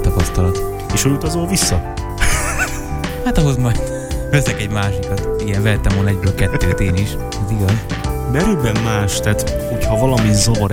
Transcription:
Already playing: G2 D3 B3 D4 F4 G4 A4 B4
0.02 A1 G4, kick
0.17 F4, snare, closed hi-hat
0.37 B3
0.52 G1 F4, closed hi-hat
0.73 G4
0.89 G2 D4 F4 A4 D5, kick, closed hi-hat
1.09 B3
1.24 G1 F4 F5, kick, closed hi-hat
1.45 G4
1.58 B1 F4, snare, closed hi-hat
1.63 G5
1.80 B3
1.85 A5
1.96 G1 F4 B5, kick, closed hi-hat
2.18 G4, closed hi-hat
2.32 C2 C3 D4 E4 G4 B4, kick, closed hi-hat
2.53 B3
2.67 E4, closed hi-hat
2.88 D2 G4
3.03 E4 B4, snare, closed hi-hat
3.24 B3
3.39 C2 E4, closed hi-hat
3.61 G4
3.75 C3 D4 E4 G4 C5, kick, closed hi-hat
4.11 C2 E4 C5, kick, closed hi-hat
4.33 G4
4.46 D2 E4 B4, snare, closed hi-hat
4.68 B3
4.83 C2 E4, closed hi-hat
5.03 G4, closed hi-hat
5.17 A1 A2 C4 E4 G4 A4 B4, kick, closed hi-hat
5.39 C4, closed hi-hat
5.54 E4 G4, closed hi-hat
5.76 B1 B4, kick
5.90 E4 A4, snare, closed hi-hat
6.14 C4
6.26 A1 E4 B4, closed hi-hat
6.50 B4
6.61 G1 G2 D4 F4 A4 B4, kick, closed hi-hat
6.83 G2 B3
6.97 D2 D4, closed hi-hat
7.18 B1 G4
7.32 A1 D4, closed hi-hat
7.55 B3
7.68 G1 D4, snare, closed hi-hat
7.89 A1 G4, snare, closed hi-hat
8.04 C2 G3 A3 C4 D4 E4 G4 A4, kick, closed hi-hat
8.08 A4
8.40 D4 E4 G4 A4, closed hi-hat
8.62 C2 B4
8.75 G4, snare, closed hi-hat
9.11 B1 E4 C5, closed hi-hat
9.47 E3 D5, kick, closed hi-hat
9.83 A1 G4 E5, kick, closed hi-hat
10.17 B1 A3, snare, closed hi-hat
10.21 D5
10.54 A1 E4 C5, closed hi-hat

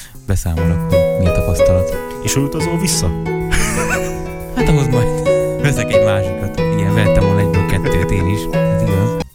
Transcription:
0.57 E3 B4
0.92 B3 C#5
1.25 G#4 D#5
1.59 B3 C#5
1.92 G#4 B4
2.26 E4
2.60 E3 A4
2.92 A3 G#4
3.25 F#4 A4
3.59 A3
3.76 B4
3.93 F#4 C#5
4.25 E4
4.59 D#3 A4
4.92 B3 B4
5.26 F#4 C#5
5.59 B3
5.76 D#5
5.93 F#4 C#5
6.25 A3
6.57 E3 B4
6.89 B3
7.05 C#5
7.21 G#4 B4
7.54 B3 A4
7.86 G#4 B4
8.21 E4
8.53 E3 C#5
8.87 D4 B4

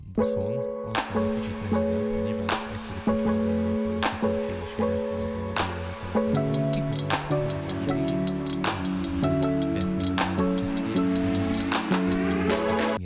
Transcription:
0.17 A3 G#4 B4
0.21 C#5
0.96 clap
1.15 A3 G#4 B4 C#5
1.71 A3 G#4 B4 C#5
2.50 clap
3.07 A3 G#4 B4 C#5
3.25 A3 G#4 B4 C#5
4.04 clap
4.22 A3 G#4 B4 C#5
4.79 A3 G#4 B4 C#5
5.58 clap
6.15 A3 G#4 B4 C#5
6.33 D2 D3 F#3 C#4 E4 F#4 E5, closed hi-hat
6.54 closed hi-hat
6.73 closed hi-hat
6.93 closed hi-hat
6.96 closed hi-hat
6.99 closed hi-hat
7.12 clap, closed hi-hat
7.30 D3 C#4 F#4 D5, closed hi-hat
7.50 closed hi-hat
7.69 closed hi-hat
7.87 D3 C#4 F#4, closed hi-hat
7.91 E5
8.08 closed hi-hat
8.27 closed hi-hat
8.46 closed hi-hat
8.50 closed hi-hat
8.53 closed hi-hat
8.66 clap, closed hi-hat
8.85 closed hi-hat
9.04 closed hi-hat
9.22 D3 C#4 F#4 E5, closed hi-hat
9.40 F#2 F#3 A3 C#4 A4 E5, closed hi-hat, riser
9.62 closed hi-hat
9.81 closed hi-hat
10.00 closed hi-hat
10.04 closed hi-hat
10.07 closed hi-hat
10.19 clap, closed hi-hat
10.38 F#3 C#4 A4 C#5, closed hi-hat
10.58 closed hi-hat
10.77 closed hi-hat
10.94 F#3 C#4 A4 E5, closed hi-hat
11.16 closed hi-hat
11.35 closed hi-hat
11.54 closed hi-hat
11.57 closed hi-hat
11.60 closed hi-hat
11.73 clap, closed hi-hat
11.90 F#3 C#4 A4, clap, closed hi-hat
11.95 E5
12.12 closed hi-hat
12.31 closed hi-hat
12.48 A2 A3 B3 C#4 E4 G#4 B4 C#5, snare, closed hi-hat, riser
12.69 closed hi-hat
12.79 snare
12.89 closed hi-hat

